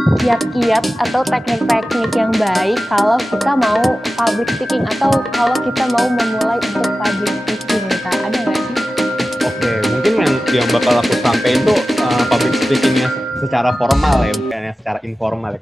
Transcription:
Already playing: analog synth pad C4 G4, synth bell C#6
0.19 wobble bass C2, analog synth pad C4 G4, synth bell G6, kick, snare
0.32 cross-stick
0.41 wobble bass A#1, synth stab G3 C4 D#4, cross-stick, closed hi-hat
0.62 kick, snare
0.75 closed hi-hat
0.84 synth stab G3 C4 D#4, synth bell G#6, open hi-hat
1.05 wobble bass G1, synth bell G6, kick, snare
1.27 wobble bass C2, synth stab G3 C4 D#4, closed hi-hat
1.48 kick, snare
1.61 synth stab G3 C4 D#4
1.69 synth stab G3 C4 D#4, synth bell D#6, closed hi-hat
1.83 wobble bass C2, cross-stick
1.91 synth bell F6, kick, snare
2.04 cross-stick
2.12 wobble bass A#1, synth stab G3 C4 D#4, cross-stick, closed hi-hat
2.34 kick, snare
2.47 closed hi-hat
2.55 synth stab G3 C4 D#4, synth bell G6, open hi-hat
2.77 synth bell F6, kick, snare
2.98 synth stab G3 C4 D#4, cross-stick, closed hi-hat
3.20 kick, snare
3.32 synth stab G3 C4 D#4
3.41 wobble bass C2, synth stab G3 C4 D#4, synth bell F6, cross-stick, closed hi-hat
3.63 wobble bass C2, synth bell G6, kick, snare
3.75 cross-stick
3.84 wobble bass A#1, synth stab G3 C4 D#4, cross-stick, closed hi-hat
4.05 kick, snare
4.18 closed hi-hat
4.27 synth stab G3 C4 D#4, synth bell G#6, open hi-hat
4.48 wobble bass G1, synth bell G6, kick, snare
4.69 wobble bass C2, synth stab G3 C4 D#4, closed hi-hat
4.91 kick, snare
5.04 synth stab G3 C4 D#4
5.12 synth stab G3 C4 D#4, synth bell D#6, closed hi-hat
5.25 wobble bass C2, cross-stick
5.34 synth bell F6, kick, snare
5.47 cross-stick
5.55 wobble bass A#1, synth stab G3 C4 D#4, cross-stick, closed hi-hat
5.77 kick, snare
5.90 closed hi-hat
5.98 synth stab G3 C4 D#4, synth bell G6, open hi-hat
6.19 synth bell F6, kick, snare
6.41 synth stab G3 C4 D#4, cross-stick, closed hi-hat
6.54 wobble bass G1
6.63 wobble bass A#1, kick, snare
6.75 synth stab G3 C4 D#4
6.84 wobble bass G1, synth stab G3 C4 D#4, synth bell F6, cross-stick, closed hi-hat
7.05 wobble bass C2, analog synth pad C5, synth bell G6, kick, snare
7.27 wobble bass A#1, synth stab G3 C4 D#4, snare, closed hi-hat
7.48 kick, snare
7.61 closed hi-hat
7.69 synth stab G3 C4 D#4, synth bell G#6, snare, open hi-hat
7.91 wobble bass G1, synth bell G6, kick, snare
8.12 wobble bass C2, synth stab G3 C4 D#4, snare, closed hi-hat
8.34 kick, snare
8.47 synth stab G3 C4 D#4
8.55 synth stab G3 C4 D#4, synth bell D#6, snare, closed hi-hat
8.68 wobble bass C2
8.76 synth bell F6, kick, snare
8.98 wobble bass A#1, synth stab G3 C4 D#4, snare, closed hi-hat
9.20 kick, snare
9.33 closed hi-hat
9.41 synth stab G3 C4 D#4, synth bell G6, snare, open hi-hat
9.62 synth bell F6, kick, snare
9.84 synth stab G3 C4 D#4, snare, closed hi-hat
10.05 kick, snare
10.18 synth stab G3 C4 D#4
10.27 wobble bass C2, synth stab G3 C4 D#4, synth bell F6, snare, closed hi-hat
10.48 wobble bass C2, synth bell G6, kick, snare
10.61 snare
10.69 wobble bass A#1, synth stab G3 C4 D#4, snare, closed hi-hat
10.82 snare
10.91 kick, snare
11.04 snare, closed hi-hat
11.12 synth stab G3 C4 D#4, synth bell G#6, snare, open hi-hat
11.25 snare
11.34 wobble bass G1, synth bell G6, kick, snare
11.47 snare
11.55 wobble bass C2, synth stab G3 C4 D#4, snare, closed hi-hat
11.68 snare
11.76 kick, snare
11.89 synth stab G3 C4 D#4, snare
11.98 synth stab G3 C4 D#4, synth bell D#6, snare, closed hi-hat
12.11 wobble bass C2, snare
12.19 synth bell F6, kick, snare
12.32 snare
12.41 wobble bass A#1, synth stab G3 C4 D#4, snare, closed hi-hat
12.53 snare
12.62 kick, snare
12.75 snare, closed hi-hat
12.83 synth stab G3 C4 D#4, synth bell G6, snare, open hi-hat
12.96 snare
13.05 synth bell F6
13.69 synth bell D#6
13.91 wobble bass C2, analog synth pad C4 G4, synth bell D#6, kick, closed hi-hat, crash
14.04 cross-stick
14.12 wobble bass A#1, synth stab G3 C4 D#4, cross-stick, closed hi-hat
14.34 closed hi-hat

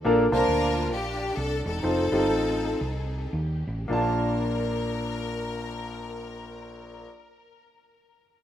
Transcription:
0.05 fingered electric bass A#1, grand piano A#2 A#3 D4 F4 A4 A#4
0.32 fingered electric bass C2, grand piano A#3 D4 F4 C5 A5, string section D4 F4 A#4
0.48 fingered electric bass D2
0.92 fingered electric bass A#1, string section D4 G4
1.36 fingered electric bass C2, string section A4
1.66 fingered electric bass E1, string section C4 D#4 A4
1.83 fingered electric bass F1, grand piano C4 D#4 F4 A4 C5
2.12 fingered electric bass G1, grand piano C4 D#4 F4 G4 C5
2.18 grand piano A4
2.31 fingered electric bass A1
2.81 fingered electric bass C2
3.33 fingered electric bass D#2
3.67 fingered electric bass A1
3.88 fingered electric bass A#1, grand piano A#1 A#3 D4 F4, string section A#4
3.93 grand piano A5

